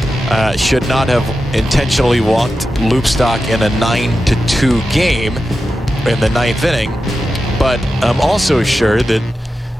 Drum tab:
SD |----o-------o---|----o-------o---|----o-------o---|
T2 |-----o--o-o-----|-----o--o-o-----|-----o--o-o-----|
FT |o--o--o---o--o--|o--o--o---o--o--|o--o--o---o--o--|
BD |o-------o-o---o-|o-------o-o---o-|o-------o-o---o-|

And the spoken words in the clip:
uh, should not have intentionally walked Loopstok in a nine to two game in the ninth inning. But I'm also sure that